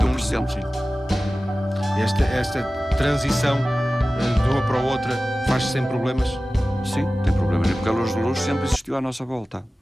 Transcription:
0.00 1.07 B1 medium
0.00 4.32 D4 medium
0.00 4.32 E4 medium
0.00 0.28 G4 medium
0.00 4.32 G4 medium
0.00 0.28 D5 medium
0.00 0.28 F#5 medium
0.00 kick medium
0.00 closed hi-hat medium
0.38 0.65 G4 medium
0.38 0.65 D5 soft
0.38 0.66 F#5 medium
0.73 1.01 G4 medium
0.73 1.01 D5 medium
0.73 1.02 F#5 medium
0.73 closed hi-hat medium
1.09 2.16 G2 medium
1.09 1.38 G4 medium
1.09 1.38 D5 medium
1.09 1.38 F#5 medium
1.09 snare medium
1.09 closed hi-hat medium
1.47 1.74 G4 medium
1.47 1.74 D5 medium
1.47 1.75 F#5 medium
1.81 2.09 G4 medium
1.81 2.10 D5 soft
1.81 2.10 F#5 soft
1.81 2.18 A5 medium
1.81 closed hi-hat soft
2.18 3.25 E2 medium
2.18 2.47 G4 soft
2.18 2.47 D5 soft
2.18 2.48 F#5 medium
2.18 2.55 G5 medium
2.18 kick medium
2.18 snare soft
2.18 closed hi-hat medium
2.54 2.82 G4 soft
2.54 2.82 D5 soft
2.54 3.68 E5 medium
2.54 2.83 G5 medium
2.91 3.18 G4 soft
2.91 3.19 D5 soft
2.91 3.19 F#5 soft
2.91 kick medium
2.91 closed hi-hat soft
3.28 4.33 B2 medium
3.28 3.55 G4 soft
3.28 3.55 D5 soft
3.28 3.56 A5 medium
3.28 snare loud
3.28 closed hi-hat medium
3.65 3.92 G4 medium
3.65 3.92 D5 soft
3.65 4.04 D5 medium
3.65 3.92 F#5 medium
4.01 4.29 G4 soft
4.01 4.40 E5 medium
4.01 4.29 F#5 soft
4.01 kick soft
4.21 snare medium
4.36 5.42 A2 medium
4.36 8.68 B3 medium
4.36 8.68 C4 medium
4.36 8.68 G4 medium
4.36 4.65 B4 medium
4.36 4.66 C5 medium
4.36 4.73 D5 medium
4.36 4.65 G5 medium
4.36 kick medium
4.36 closed hi-hat medium
4.73 5.01 B4 soft
4.73 5.01 C5 soft
4.73 4.79 D5 medium
4.73 4.81 E5 medium
4.73 6.14 G5 medium
4.73 5.01 G5 medium
5.10 5.38 B4 medium
5.10 5.38 C5 soft
5.10 5.38 G5 medium
5.10 closed hi-hat soft
5.46 6.51 C3 medium
5.46 5.73 B4 soft
5.46 5.74 C5 soft
5.46 5.74 G5 medium
5.46 snare loud
5.46 closed hi-hat medium
5.82 6.09 B4 medium
5.82 6.10 C5 soft
5.82 6.10 E5 medium
6.18 6.47 B4 medium
6.18 6.47 C5 medium
6.18 6.47 G5 medium
6.18 kick medium
6.18 closed hi-hat medium
6.55 7.60 G2 medium
6.55 6.83 B4 medium
6.55 6.83 C5 medium
6.55 6.83 G5 medium
6.55 kick medium
6.55 closed hi-hat medium
6.92 7.19 B4 medium
6.92 7.19 C5 medium
6.92 7.19 A5 medium
7.27 7.55 B4 medium
7.27 7.55 C5 soft
7.27 7.55 G5 medium
7.27 kick medium
7.27 closed hi-hat soft
7.63 8.69 F#2 medium
7.63 7.90 B4 medium
7.63 7.91 C5 medium
7.63 7.91 G5 medium
7.63 snare loud
7.63 closed hi-hat medium
7.99 8.26 B4 medium
7.99 8.27 C5 medium
7.99 8.27 G5 medium
8.35 8.43 D4 medium
8.35 8.44 F#4 medium
8.35 8.73 A4 medium
8.35 8.62 B4 soft
8.35 8.63 C5 soft
8.35 8.63 G5 medium
8.35 closed hi-hat medium
8.71 8.76 E2 medium
8.71 8.76 G3 medium
8.71 8.76 D4 medium
8.71 8.76 G4 medium
8.71 8.76 B4 medium
8.71 8.76 F#5 medium
8.71 kick loud
8.71 closed hi-hat medium

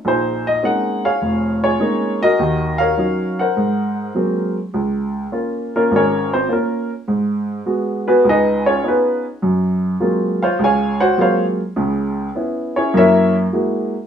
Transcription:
0.05 0.56 A#1 medium
0.05 0.62 D#4 medium
0.05 1.04 G#4 medium
0.05 0.47 C5 medium
0.47 0.65 D#5 medium
0.63 1.04 G#3 soft
0.63 1.04 A#3 soft
0.63 1.05 C4 soft
0.63 1.05 C#4 soft
0.63 1.05 D#4 medium
0.63 1.05 F#5 medium
1.05 1.63 G#4 medium
1.05 1.62 C#5 medium
1.05 1.59 F5 medium
1.22 1.73 F1 medium
1.64 2.37 F4 medium
1.64 2.37 G#4 medium
1.64 2.17 C#5 medium
1.79 2.21 G#3 soft
1.79 2.21 A#3 soft
1.79 2.22 C4 soft
1.79 2.22 C#4 soft
1.79 2.22 D#4 medium
2.23 3.35 F#4 medium
2.23 2.79 A#4 medium
2.23 2.82 D#5 loud
2.39 2.90 D#2 medium
2.39 2.90 D#3 medium
2.78 3.39 A#4 medium
2.78 3.54 C#5 medium
2.78 3.39 F5 loud
2.98 3.39 F#3 soft
2.98 3.39 C#4 soft
2.98 3.39 D#4 medium
3.39 4.52 A#4 medium
3.39 4.52 C5 medium
3.39 4.12 F#5 medium
3.57 4.08 G#2 medium
4.15 4.56 F#3 soft
4.15 4.56 G#3 soft
4.15 4.57 A#3 soft
4.15 4.57 C4 medium
4.74 5.25 C#2 medium
5.32 5.73 A#3 soft
5.32 5.73 C#4 soft
5.32 5.74 F4 medium
5.76 5.92 A#3 medium
5.76 5.93 C#4 medium
5.76 5.93 F4 medium
5.76 5.92 A#4 medium
5.91 6.42 G#1 medium
5.96 6.32 C#4 medium
5.96 6.32 G#4 medium
5.96 6.32 A#4 medium
5.96 6.32 C#5 medium
6.34 6.51 C4 medium
6.34 6.51 C5 medium
6.48 6.52 A#3 medium
6.48 6.52 C#4 soft
6.48 6.51 F4 medium
6.52 6.90 A#3 medium
6.52 6.90 C#4 medium
6.52 6.89 F4 medium
6.52 6.89 A#4 medium
7.08 7.59 G#2 medium
7.66 8.07 G#3 medium
7.66 8.07 B3 soft
7.66 8.07 F#4 medium
8.08 8.26 B3 medium
8.08 8.26 F#4 medium
8.08 8.26 G#4 medium
8.08 8.25 B4 medium
8.25 8.76 C#2 medium
8.29 8.65 D#4 medium
8.29 8.65 G#4 medium
8.29 8.65 B4 medium
8.29 8.65 D#5 loud
8.66 8.82 C#4 medium
8.66 8.82 F4 medium
8.66 8.84 G#4 medium
8.66 8.84 C#5 medium
8.84 8.88 B3 medium
8.84 9.25 C#4 soft
8.84 9.25 D#4 soft
8.84 8.87 F4 medium
8.88 9.25 B3 medium
8.88 9.25 F4 medium
8.88 9.25 G#4 medium
8.88 9.24 B4 medium
9.42 9.93 F#2 medium
10.00 10.42 F#3 medium
10.00 10.42 G#3 soft
10.00 10.42 A#3 soft
10.00 10.42 C4 soft
10.00 10.42 F4 medium
10.42 10.61 F4 medium
10.42 10.61 C5 medium
10.42 10.61 C#5 medium
10.42 10.60 F5 medium
10.59 11.10 C#2 medium
10.64 11.00 G#4 medium
10.64 10.99 C#5 medium
10.64 11.00 F5 medium
10.64 11.00 G#5 medium
11.00 11.19 F#4 medium
11.00 11.18 C5 medium
11.00 11.19 C#5 medium
11.00 11.18 F#5 medium
11.18 11.59 F#3 soft
11.18 11.59 G#3 medium
11.18 11.59 A#3 soft
11.18 11.59 C4 soft
11.18 11.60 F4 medium
11.18 11.44 C5 medium
11.18 11.44 F5 medium
11.22 11.44 C#5 medium
11.76 12.27 C#2 medium
11.76 12.27 C#3 medium
12.35 12.76 B3 soft
12.35 12.75 C#4 soft
12.35 12.75 E4 medium
12.76 12.94 C#4 medium
12.76 12.94 E4 medium
12.76 12.95 G#4 medium
12.76 12.94 C#5 medium
12.94 13.45 F#2 medium
12.94 13.45 A#3 medium
12.94 13.34 E4 medium
12.94 13.34 C#5 medium
12.94 13.34 E5 loud
12.98 13.34 A#4 medium
13.53 13.94 G#3 soft
13.53 13.94 A#3 soft
13.53 13.94 E4 soft
13.53 13.94 F#4 medium

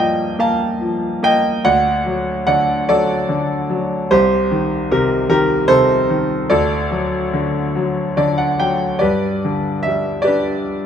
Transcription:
0.00 1.61 G2 soft
0.00 0.79 F3 soft
0.00 0.37 A#3 soft
0.00 1.65 D5 medium
0.00 0.36 D#5 medium
0.00 0.40 F5 medium
0.00 0.41 G5 medium
0.39 1.21 A#3 soft
0.39 1.19 F5 medium
0.39 1.26 A5 medium
0.81 1.61 F3 soft
1.23 1.63 A#3 soft
1.23 1.62 D#5 medium
1.23 1.66 G5 medium
1.65 4.06 D2 medium
1.65 2.43 D5 medium
1.65 2.45 F#5 medium
2.06 2.88 F#3 soft
2.47 3.27 D3 soft
2.47 2.85 D5 medium
2.47 2.89 F#5 medium
2.89 3.68 F#3 medium
2.89 3.76 A4 medium
2.89 3.76 D5 medium
3.29 4.08 D3 soft
3.70 4.09 F#3 medium
4.11 6.46 C2 medium
4.11 4.87 G4 medium
4.11 4.93 C5 medium
4.51 5.28 D#3 soft
4.91 5.67 C3 medium
4.91 5.28 G4 medium
4.91 5.28 A#4 medium
5.29 6.08 D#3 medium
5.29 5.67 G4 medium
5.29 5.70 A#4 medium
5.68 6.47 C3 soft
5.68 6.45 A4 medium
5.68 6.51 C5 loud
6.09 6.49 D#3 soft
6.50 8.97 D2 medium
6.50 8.13 A4 medium
6.50 8.13 D5 medium
6.91 7.74 F#3 medium
7.34 8.16 D3 medium
7.75 8.58 F#3 medium
8.17 8.99 D3 medium
8.17 8.37 D5 medium
8.38 8.57 F#5 medium
8.59 9.00 F#3 medium
8.59 8.98 G5 medium
8.99 10.85 G2 medium
8.99 10.21 G4 soft
8.99 10.21 B4 medium
8.99 9.85 D5 medium
9.45 10.85 D3 soft
9.83 10.25 E5 medium
9.87 10.85 G3 soft
10.22 10.85 G4 medium
10.22 10.85 B4 soft
10.22 10.85 D5 medium
10.27 10.85 D4 soft

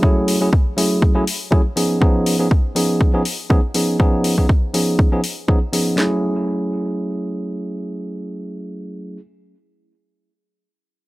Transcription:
0.02 0.38 F#3 medium
0.02 0.38 A3 medium
0.02 0.38 C#4 medium
0.02 0.38 E4 medium
0.02 0.38 G#4 medium
0.02 kick loud
0.28 open hi-hat medium
0.41 0.49 F#3 medium
0.41 0.49 A3 medium
0.41 0.49 C#4 medium
0.41 0.49 E4 medium
0.41 0.49 G#4 medium
0.53 kick loud
0.77 1.12 F#3 medium
0.77 1.12 A3 medium
0.77 1.12 C#4 medium
0.77 1.12 E4 medium
0.77 1.13 G#4 medium
0.77 open hi-hat loud
1.02 kick loud
1.15 1.23 F#3 medium
1.15 1.23 A3 medium
1.15 1.23 C#4 medium
1.15 1.23 E4 medium
1.15 1.23 G#4 medium
1.27 open hi-hat loud
1.51 1.60 F#3 medium
1.51 1.61 A3 medium
1.51 1.61 C#4 medium
1.51 1.61 E4 medium
1.51 1.61 G#4 loud
1.51 kick loud
1.76 1.98 F3 medium
1.76 1.98 B3 medium
1.76 1.99 C#4 medium
1.76 1.99 D#4 medium
1.76 1.99 G#4 medium
1.76 open hi-hat medium
2.01 2.36 F3 medium
2.01 2.36 B3 medium
2.01 2.36 C#4 medium
2.01 2.36 D#4 medium
2.01 2.36 G#4 medium
2.01 kick loud
2.26 open hi-hat medium
2.39 2.47 F3 medium
2.39 2.47 B3 medium
2.39 2.47 C#4 medium
2.39 2.47 D#4 medium
2.39 2.48 G#4 medium
2.51 kick loud
2.75 3.10 F3 medium
2.75 3.11 B3 medium
2.75 3.11 C#4 medium
2.75 3.11 D#4 medium
2.75 3.11 G#4 medium
2.75 open hi-hat medium
3.01 kick loud
3.13 3.21 F3 medium
3.13 3.22 B3 medium
3.13 3.22 C#4 medium
3.13 3.22 D#4 medium
3.13 3.22 G#4 medium
3.25 open hi-hat medium
3.50 3.59 F3 medium
3.50 3.59 B3 medium
3.50 3.59 C#4 medium
3.50 3.59 D#4 medium
3.50 3.60 G#4 loud
3.50 kick loud
3.74 3.97 F3 medium
3.74 3.97 B3 medium
3.74 3.97 C#4 medium
3.74 3.97 D#4 medium
3.74 3.97 G#4 medium
3.74 open hi-hat medium
3.99 4.34 F3 medium
3.99 4.35 B3 medium
3.99 4.35 C#4 medium
3.99 4.35 D#4 medium
3.99 4.35 G#4 medium
3.99 kick loud
4.24 open hi-hat medium
4.38 4.46 F3 medium
4.38 4.46 B3 medium
4.38 4.46 C#4 medium
4.38 4.46 D#4 medium
4.38 4.46 G#4 medium
4.38 kick medium
4.49 kick loud
4.74 5.09 F3 medium
4.74 5.09 B3 medium
4.74 5.09 C#4 medium
4.74 5.09 D#4 medium
4.74 5.09 G#4 medium
4.74 open hi-hat medium
4.99 kick loud
5.12 5.20 F3 medium
5.12 5.20 B3 medium
5.12 5.20 C#4 medium
5.12 5.20 D#4 medium
5.12 5.20 G#4 medium
5.24 open hi-hat medium
5.48 5.57 F3 medium
5.48 5.58 B3 medium
5.48 5.58 C#4 medium
5.48 5.58 D#4 medium
5.48 5.58 G#4 medium
5.48 kick loud
5.73 5.95 F3 medium
5.73 5.95 B3 medium
5.73 5.95 C#4 medium
5.73 5.95 D#4 medium
5.73 5.95 G#4 medium
5.73 open hi-hat medium
5.96 9.17 F#3 medium
5.96 9.17 A3 medium
5.96 9.18 C#4 medium
5.96 9.19 E4 medium
5.96 9.20 G#4 medium
5.96 snare medium

